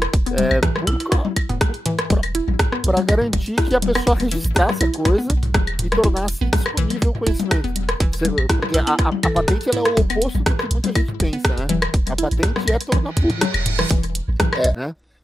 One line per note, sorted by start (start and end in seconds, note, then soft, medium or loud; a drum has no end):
0.02 cross-stick medium
0.02 closed hi-hat soft
0.13 0.44 E1 loud
0.13 kick loud
0.13 closed hi-hat medium
0.26 0.30 B3 medium
0.26 closed hi-hat soft
0.38 closed hi-hat medium
0.38 high tom medium
0.51 0.59 A1 medium
0.51 high woodblock medium
0.63 0.66 E3 loud
0.63 kick loud
0.63 cross-stick loud
0.63 closed hi-hat medium
0.63 mid tom loud
0.76 cross-stick medium
0.76 high tom soft
0.87 0.96 B1 loud
0.87 0.96 E4 medium
0.87 closed hi-hat loud
1.00 1.08 E4 medium
1.00 closed hi-hat soft
1.12 1.14 E4 medium
1.12 kick loud
1.12 cross-stick medium
1.12 closed hi-hat medium
1.25 high tom medium
1.36 kick medium
1.36 closed hi-hat loud
1.36 high woodblock medium
1.49 1.57 E1 loud
1.49 1.53 B3 medium
1.49 closed hi-hat soft
1.49 mid tom medium
1.61 kick loud
1.61 cross-stick loud
1.61 closed hi-hat medium
1.61 high tom soft
1.74 closed hi-hat soft
1.86 1.89 E3 loud
1.86 closed hi-hat loud
1.86 mid tom medium
1.99 cross-stick medium
1.99 closed hi-hat soft
2.10 2.40 E1 loud
2.10 kick loud
2.10 closed hi-hat medium
2.10 high tom medium
2.23 closed hi-hat soft
2.23 high woodblock medium
2.35 2.37 E4 medium
2.35 closed hi-hat medium
2.48 2.55 A1 medium
2.48 high tom soft
2.59 kick loud
2.59 cross-stick loud
2.59 closed hi-hat medium
2.59 mid tom medium
2.72 2.75 B3 medium
2.72 cross-stick medium
2.84 2.92 B1 loud
2.84 closed hi-hat loud
2.97 closed hi-hat soft
2.97 high tom medium
3.09 3.12 E3 loud
3.09 kick loud
3.09 closed hi-hat medium
3.09 high woodblock medium
3.22 mid tom medium
3.33 3.42 E1 loud
3.33 kick medium
3.33 closed hi-hat loud
3.33 high tom soft
3.46 closed hi-hat soft
3.58 3.60 E4 medium
3.58 kick loud
3.58 cross-stick loud
3.58 closed hi-hat medium
3.71 4.00 E1 loud
3.71 closed hi-hat soft
3.82 closed hi-hat loud
3.82 high tom medium
3.95 3.98 B3 medium
3.95 cross-stick medium
3.95 closed hi-hat soft
3.95 high woodblock medium
4.07 4.37 E1 loud
4.07 kick loud
4.07 closed hi-hat medium
4.20 closed hi-hat soft
4.20 high tom soft
4.31 4.35 E3 loud
4.31 closed hi-hat loud
4.44 4.52 A1 medium
4.44 closed hi-hat soft
4.56 kick loud
4.56 cross-stick loud
4.56 closed hi-hat medium
4.56 mid tom medium
4.69 cross-stick medium
4.69 high tom medium
4.81 4.89 B1 loud
4.81 4.83 E4 medium
4.81 closed hi-hat loud
4.81 high woodblock medium
4.94 closed hi-hat soft
5.05 5.14 B1 loud
5.05 kick loud
5.05 cross-stick medium
5.05 closed hi-hat medium
5.05 high tom soft
5.18 5.21 B3 medium
5.30 5.56 B1 medium
5.30 kick medium
5.30 closed hi-hat medium
5.43 closed hi-hat soft
5.43 mid tom medium
5.54 5.97 E1 loud
5.54 5.58 E3 loud
5.54 kick loud
5.54 cross-stick loud
5.54 closed hi-hat medium
5.54 high tom medium
5.67 closed hi-hat soft
5.67 high woodblock medium
5.79 closed hi-hat loud
5.79 mid tom medium
5.92 cross-stick medium
5.92 closed hi-hat soft
5.92 high tom soft
6.04 6.34 E1 loud
6.04 6.06 E4 medium
6.04 kick loud
6.04 closed hi-hat medium
6.04 high tom soft
6.17 closed hi-hat soft
6.28 closed hi-hat medium
6.41 6.49 A1 medium
6.41 6.44 B3 medium
6.53 kick loud
6.53 cross-stick medium
6.53 closed hi-hat medium
6.53 mid tom medium
6.53 high tom medium
6.66 cross-stick medium
6.66 high woodblock medium
6.77 6.86 B1 loud
6.77 6.81 E3 loud
6.77 closed hi-hat medium
6.90 closed hi-hat soft
6.90 high tom soft
7.02 kick loud
7.02 closed hi-hat medium
7.15 mid tom medium
7.27 7.35 E1 loud
7.27 7.29 E4 medium
7.27 kick medium
7.27 closed hi-hat medium
7.39 closed hi-hat soft
7.39 high tom medium
7.51 kick loud
7.51 cross-stick medium
7.51 closed hi-hat medium
7.51 high woodblock medium
7.64 7.94 E1 loud
7.64 7.67 B3 medium
7.64 closed hi-hat soft
7.76 closed hi-hat medium
7.76 high tom soft
7.89 cross-stick medium
7.89 closed hi-hat soft
8.00 8.31 E1 loud
8.00 8.04 E3 loud
8.00 kick loud
8.00 closed hi-hat medium
8.13 closed hi-hat soft
8.25 closed hi-hat medium
8.25 high tom medium
8.38 8.45 A1 medium
8.38 high woodblock medium
8.49 8.52 E4 medium
8.49 kick loud
8.49 cross-stick medium
8.49 closed hi-hat medium
8.49 mid tom medium
8.62 cross-stick medium
8.62 high tom soft
8.74 8.83 B1 loud
8.74 8.82 E4 medium
8.74 closed hi-hat medium
8.87 8.90 B3 medium
8.87 8.95 E4 medium
8.87 closed hi-hat soft
8.99 kick loud
8.99 cross-stick medium
8.99 closed hi-hat medium
9.12 high tom medium
9.23 9.27 E3 loud
9.23 9.32 A4 medium
9.23 kick medium
9.23 closed hi-hat medium
9.23 high woodblock medium
9.36 9.44 E1 loud
9.36 9.44 A4 medium
9.36 closed hi-hat soft
9.36 mid tom medium
9.48 kick loud
9.48 cross-stick medium
9.48 closed hi-hat medium
9.48 high tom soft
9.61 closed hi-hat soft
9.72 9.75 E4 medium
9.72 closed hi-hat loud
9.72 mid tom medium
9.85 cross-stick medium
9.85 closed hi-hat soft
9.97 10.27 E1 loud
9.97 kick loud
9.97 closed hi-hat medium
9.97 high tom medium
10.10 10.13 B3 medium
10.10 closed hi-hat soft
10.10 high woodblock medium
10.22 closed hi-hat medium
10.35 10.42 A1 medium
10.35 high tom soft
10.46 10.50 E3 loud
10.46 kick loud
10.46 cross-stick medium
10.46 closed hi-hat medium
10.46 mid tom medium
10.59 cross-stick medium
10.71 10.79 B1 loud
10.71 closed hi-hat medium
10.84 closed hi-hat soft
10.84 high tom medium
10.95 10.98 E4 medium
10.95 kick loud
10.95 closed hi-hat medium
10.95 high woodblock medium
11.08 mid tom medium
11.20 11.28 E1 loud
11.20 kick medium
11.20 closed hi-hat medium
11.20 high tom soft
11.33 11.36 B3 medium
11.33 closed hi-hat soft
11.45 kick loud
11.45 cross-stick loud
11.45 closed hi-hat medium
11.58 11.87 E1 loud
11.58 closed hi-hat soft
11.69 11.73 E3 loud
11.69 closed hi-hat medium
11.69 high tom medium
11.82 cross-stick medium
11.82 closed hi-hat soft
11.82 high woodblock medium
11.94 12.24 E1 loud
11.94 kick loud
11.94 closed hi-hat medium
12.07 closed hi-hat soft
12.07 high tom soft
12.18 12.21 E4 medium
12.18 closed hi-hat medium
12.31 12.39 A1 medium
12.31 closed hi-hat soft
12.43 kick loud
12.43 cross-stick medium
12.43 closed hi-hat medium
12.43 mid tom loud
12.56 12.59 B3 medium
12.56 cross-stick medium
12.56 high tom medium
12.68 12.76 B1 loud
12.68 closed hi-hat medium
12.68 high woodblock medium
12.81 closed hi-hat soft
12.92 12.96 E3 medium
12.92 kick loud
12.92 cross-stick medium
12.92 closed hi-hat medium
12.92 high tom soft
12.92 reverse cymbal medium
13.17 13.25 E2 loud
13.17 kick medium
13.17 closed hi-hat medium
13.30 closed hi-hat soft
13.30 mid tom medium
13.41 13.47 F#3 medium
13.41 cross-stick loud
13.41 closed hi-hat medium
13.41 high tom medium
13.54 13.84 E1 loud
13.54 closed hi-hat soft
13.54 high woodblock medium
13.66 closed hi-hat medium
13.66 mid tom medium
13.79 13.81 E3 medium
13.79 cross-stick medium
13.79 closed hi-hat soft
13.79 high tom soft
13.90 14.21 E1 loud
13.90 13.94 E3 loud
13.90 kick loud
13.90 closed hi-hat medium
13.90 high tom soft
14.03 closed hi-hat soft
14.15 closed hi-hat medium
14.28 14.36 A1 medium
14.40 14.43 E3 medium
14.40 kick loud
14.40 cross-stick loud
14.40 closed hi-hat medium
14.40 mid tom loud
14.40 high tom medium
14.53 cross-stick medium
14.53 high woodblock medium
14.64 14.73 B1 loud
14.64 closed hi-hat medium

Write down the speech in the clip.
é, para garantir que a pessoa registrasse a coisa e tornasse disponível o conhecimento. Porque a, a, a patente é o oposto do que muita gente pensa, né? A patente é tornar público. É. Né?